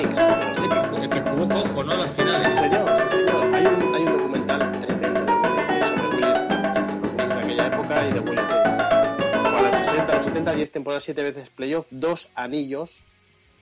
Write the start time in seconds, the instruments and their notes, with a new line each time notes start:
0.03 fingered electric bass A1, nylon-string guitar A2 E3 A3 C#4, pandeiro, shaker, surdo
0.17 cavaquinho E4, pandeiro, tamborim, shaker
0.28 nylon-string guitar E3 A3 C#4, cavaquinho A4, pandeiro, tamborim, shaker, surdo
0.41 cavaquinho C#5, pandeiro, shaker
0.56 fingered electric bass A1, nylon-string guitar E3, cavaquinho B4, pandeiro, shaker, surdo
0.70 nylon-string guitar E3 A3 C#4, cavaquinho E5, pandeiro, tamborim, shaker
0.84 pandeiro, tamborim, shaker
0.95 nylon-string guitar E3 A3 C#4, pandeiro, shaker
1.10 fingered electric bass E2, nylon-string guitar A2, pandeiro, tamborim, shaker, surdo
1.24 nylon-string guitar E3 A3 C#4, pandeiro, tamborim, shaker
1.37 fingered electric bass G2, pandeiro
1.50 pandeiro, tamborim, shaker
1.63 fingered electric bass F#2, nylon-string guitar E3 A3 C#4, pandeiro, shaker, surdo
1.80 pandeiro, shaker
1.89 fingered electric bass E2, nylon-string guitar E3 A3 C#4, pandeiro, tamborim
2.04 pandeiro, shaker
2.18 fingered electric bass D2, nylon-string guitar D3 A3 E4 F#4, cavaquinho D5, pandeiro, shaker, surdo
2.33 cavaquinho F#5, pandeiro, tamborim, shaker
2.44 nylon-string guitar A3 E4 F#4, cavaquinho A5, pandeiro, tamborim, shaker, surdo
2.57 cavaquinho G5, pandeiro, shaker
2.72 fingered electric bass D2, nylon-string guitar A2, cavaquinho F#5, pandeiro, shaker, surdo
2.85 nylon-string guitar A3 E4 F#4, cavaquinho E5, pandeiro, tamborim, shaker
2.98 cavaquinho D5, pandeiro, tamborim, shaker
3.11 nylon-string guitar A3 E4 F#4, cavaquinho C#5, pandeiro, shaker
3.26 fingered electric bass A1, nylon-string guitar D3, cavaquinho B4, pandeiro, tamborim, shaker, surdo
3.40 nylon-string guitar A3 E4 F#4, cavaquinho D4, pandeiro, tamborim, shaker
3.53 cavaquinho F#4, pandeiro, shaker
3.65 cavaquinho A4, pandeiro, tamborim, shaker
3.79 fingered electric bass D2, nylon-string guitar A2 A3 E4 F#4, cavaquinho B4, pandeiro, shaker, surdo
3.95 pandeiro, shaker
4.06 nylon-string guitar A3 E4 F#4, pandeiro, tamborim, shaker
4.19 pandeiro, shaker
4.33 fingered electric bass G1, nylon-string guitar G2 F#3 B3 D4, pandeiro, shaker, surdo
4.49 pandeiro, tamborim, shaker
4.59 nylon-string guitar F#3 B3 D4, pandeiro, tamborim
4.74 pandeiro, shaker
4.88 fingered electric bass G1, nylon-string guitar D3, pandeiro, shaker, surdo
5.03 nylon-string guitar F#3 B3 D4, pandeiro, tamborim, shaker
5.15 pandeiro, tamborim, shaker
5.26 nylon-string guitar F#3 B3 D4, cavaquinho A#4, pandeiro, shaker
5.42 fingered electric bass D2, nylon-string guitar G2 F#3 B3 D4, cavaquinho B4, pandeiro, tamborim, shaker, surdo
5.58 cavaquinho D4, pandeiro, tamborim, shaker
5.68 nylon-string guitar F#3 B3 D4, cavaquinho F#4, pandeiro, shaker
5.81 cavaquinho A4, pandeiro, tamborim, shaker
5.96 fingered electric bass D2, nylon-string guitar D3, cavaquinho B4, pandeiro, shaker, surdo
6.11 nylon-string guitar F#3 B3 D4, cavaquinho C#5, pandeiro, shaker
6.22 cavaquinho E5, pandeiro, tamborim, shaker
6.35 cavaquinho F#5, pandeiro, shaker
6.49 fingered electric bass G1, nylon-string guitar G2 E3 B3 D4, cavaquinho G5, pandeiro, shaker, surdo
6.64 pandeiro, tamborim, shaker
6.76 nylon-string guitar E3 B3 D4, pandeiro, tamborim, shaker, surdo
6.88 pandeiro, shaker
7.03 fingered electric bass G1, nylon-string guitar G2, pandeiro, shaker, surdo
7.18 nylon-string guitar E3 B3 D4, pandeiro, tamborim, shaker
7.30 pandeiro, tamborim, shaker
7.42 nylon-string guitar E3 B3 D4, pandeiro, shaker
7.57 fingered electric bass B1, nylon-string guitar G2, pandeiro, tamborim, shaker, surdo
7.72 nylon-string guitar E3 B3 D4, pandeiro, tamborim, shaker
7.83 pandeiro, shaker
7.96 pandeiro, tamborim, shaker
8.11 fingered electric bass B1, nylon-string guitar G2 E3 B3 D4, pandeiro, shaker, surdo
8.26 cavaquinho C#5, pandeiro, shaker
8.37 nylon-string guitar E3 B3 D4, cavaquinho D5, pandeiro, tamborim, shaker
8.49 cavaquinho E5, pandeiro, shaker
8.64 fingered electric bass A1, nylon-string guitar A2 E3 A3 C#4, cavaquinho F#5, pandeiro, shaker, surdo
8.79 cavaquinho F5, pandeiro, tamborim, shaker
8.91 nylon-string guitar E3 A3 C#4, cavaquinho E5, pandeiro, tamborim, shaker, surdo
9.03 cavaquinho D5, pandeiro, shaker
9.19 fingered electric bass A1, nylon-string guitar E3, cavaquinho C#5, pandeiro, shaker, surdo
9.33 nylon-string guitar E3 A3 C#4, cavaquinho B4, pandeiro, tamborim, shaker
9.45 cavaquinho A4, pandeiro, tamborim, shaker
9.57 cavaquinho G4, pandeiro, shaker
9.71 fingered electric bass E2, nylon-string guitar A2 E3 A3 C#4, cavaquinho F#4, pandeiro, tamborim, shaker, surdo
9.87 cavaquinho A4, pandeiro, tamborim, shaker
9.99 pandeiro, tamborim
10.11 nylon-string guitar E3 A3 C#4, pandeiro, tamborim, shaker
10.25 fingered electric bass A1, nylon-string guitar E3, surdo, pandeiro, shaker
10.42 surdo, pandeiro, shaker
10.52 nylon-string guitar E3 A3 C#4, pandeiro, surdo